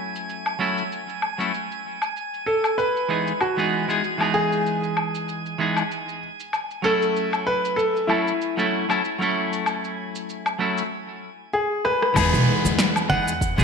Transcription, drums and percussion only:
0.16 shaker medium
0.29 shaker medium
0.46 low woodblock medium
0.46 shaker soft
0.78 shaker medium
0.92 shaker soft
1.09 shaker soft
1.22 low woodblock medium
1.40 shaker medium
1.54 shaker soft
1.72 shaker soft
2.02 low woodblock medium
2.02 shaker medium
2.17 shaker soft
2.34 shaker soft
2.64 low woodblock medium
2.64 shaker medium
2.79 shaker soft
2.97 shaker soft
3.28 shaker medium
3.41 low woodblock medium
3.41 shaker soft
3.59 shaker soft
3.90 shaker medium
4.04 shaker soft
4.21 low woodblock medium
4.21 shaker soft
4.52 shaker medium
4.66 shaker soft
4.84 shaker soft
4.97 low woodblock medium
5.15 shaker medium
5.29 shaker soft
5.46 shaker soft
5.77 low woodblock medium
5.77 shaker medium
5.91 shaker soft
6.09 shaker soft
6.40 shaker medium
6.53 low woodblock medium
6.53 shaker soft
6.71 shaker soft
7.02 shaker medium
7.16 shaker soft
7.33 low woodblock medium
7.33 shaker soft
7.65 shaker medium
7.79 shaker soft
7.96 shaker soft
8.09 low woodblock medium
8.28 shaker medium
8.42 shaker soft
8.59 shaker soft
8.90 low woodblock medium
8.90 shaker medium
9.05 shaker soft
9.22 shaker soft
9.53 shaker medium
9.66 low woodblock medium
9.66 shaker soft
9.84 shaker soft
10.15 shaker medium
10.29 shaker soft
10.46 low woodblock medium
10.46 shaker soft
10.78 shaker medium
11.85 cross-stick medium
12.02 cross-stick medium
12.16 kick loud
12.16 high conga medium
12.16 low woodblock medium
12.16 shaker medium
12.34 shaker soft
12.65 high conga medium
12.65 shaker medium
12.79 snare medium
12.79 shaker medium
12.96 low woodblock medium
12.96 shaker soft
13.10 kick medium
13.10 high conga medium
13.28 shaker medium
13.41 kick loud
13.41 shaker medium
13.58 high conga medium
13.58 low conga medium
13.58 shaker soft

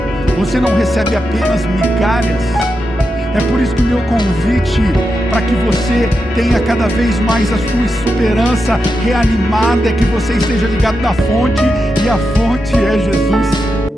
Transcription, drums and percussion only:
0.27 kick medium
0.27 closed hi-hat medium
0.48 closed hi-hat soft
0.66 closed hi-hat medium
1.06 cross-stick medium
1.06 closed hi-hat medium
1.45 closed hi-hat medium
1.83 closed hi-hat medium
2.22 closed hi-hat medium
2.61 cross-stick medium
2.61 closed hi-hat medium
3.00 kick medium
3.00 closed hi-hat medium
3.39 closed hi-hat medium
3.78 kick medium
3.78 closed hi-hat medium
4.17 snare soft
4.56 mid tom medium
4.75 floor tom medium
4.95 kick medium
4.95 crash medium
5.33 closed hi-hat medium
5.72 snare loud
5.72 closed hi-hat medium
6.11 kick medium
6.11 closed hi-hat medium
6.51 kick medium
6.51 closed hi-hat medium
6.70 closed hi-hat soft
6.89 closed hi-hat medium
7.29 snare medium
7.29 closed hi-hat medium
7.67 closed hi-hat medium
8.07 closed hi-hat medium
8.46 closed hi-hat medium
8.65 closed hi-hat soft
8.84 snare loud
8.84 closed hi-hat medium
9.23 kick medium
9.23 closed hi-hat medium
9.62 closed hi-hat medium
10.01 kick medium
10.01 closed hi-hat medium
10.40 snare medium
10.40 closed hi-hat medium
10.80 kick medium
10.80 closed hi-hat medium
11.18 kick loud
11.18 crash medium
11.57 closed hi-hat medium
11.57 tambourine medium
11.96 snare loud
11.96 closed hi-hat loud
11.96 tambourine medium
12.35 kick medium
12.35 closed hi-hat medium
12.35 tambourine soft
12.73 kick medium
12.73 closed hi-hat medium
12.73 tambourine soft
13.13 closed hi-hat medium
13.13 tambourine soft
13.52 snare loud
13.52 closed hi-hat medium
13.52 tambourine medium

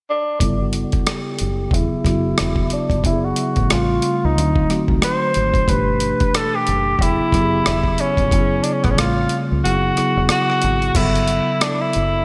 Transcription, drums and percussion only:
0.40 kick medium
0.40 closed hi-hat medium
0.73 closed hi-hat medium
0.92 kick medium
0.92 closed hi-hat soft
1.07 cross-stick loud
1.07 closed hi-hat medium
1.39 closed hi-hat medium
1.71 kick medium
1.71 closed hi-hat medium
2.05 kick medium
2.05 cross-stick soft
2.05 closed hi-hat medium
2.38 cross-stick loud
2.38 closed hi-hat medium
2.56 kick medium
2.70 closed hi-hat soft
2.90 kick medium
2.90 closed hi-hat soft
3.04 kick medium
3.04 closed hi-hat medium
3.36 closed hi-hat medium
3.56 kick medium
3.56 closed hi-hat soft
3.70 cross-stick loud
3.70 closed hi-hat medium
4.02 closed hi-hat medium
4.38 closed hi-hat medium
4.56 kick medium
4.70 cross-stick soft
4.70 closed hi-hat medium
4.88 kick medium
5.02 cross-stick loud
5.02 closed hi-hat medium
5.34 closed hi-hat medium
5.54 kick medium
5.54 closed hi-hat soft
5.68 kick medium
5.68 closed hi-hat medium
6.00 closed hi-hat medium
6.20 kick medium
6.20 closed hi-hat soft
6.34 cross-stick loud
6.34 closed hi-hat medium
6.67 closed hi-hat medium
6.99 kick medium
6.99 closed hi-hat medium
7.32 kick medium
7.32 cross-stick soft
7.32 closed hi-hat medium
7.66 cross-stick loud
7.66 closed hi-hat medium
7.84 kick medium
7.98 closed hi-hat medium
8.17 kick medium
8.17 closed hi-hat soft
8.31 kick medium
8.31 closed hi-hat medium
8.64 closed hi-hat medium
8.84 kick medium
8.84 cross-stick soft
8.84 closed hi-hat soft
8.98 cross-stick loud
8.98 closed hi-hat medium
9.29 closed hi-hat medium
9.65 closed hi-hat medium
9.97 cross-stick soft
9.97 closed hi-hat medium
10.29 cross-stick loud
10.29 closed hi-hat medium
10.50 cross-stick soft
10.62 closed hi-hat medium
10.82 closed hi-hat soft
10.95 kick medium
10.95 closed hi-hat medium
10.95 crash medium
11.15 closed hi-hat soft
11.28 closed hi-hat medium
11.61 cross-stick loud
11.61 closed hi-hat medium
11.93 closed hi-hat medium

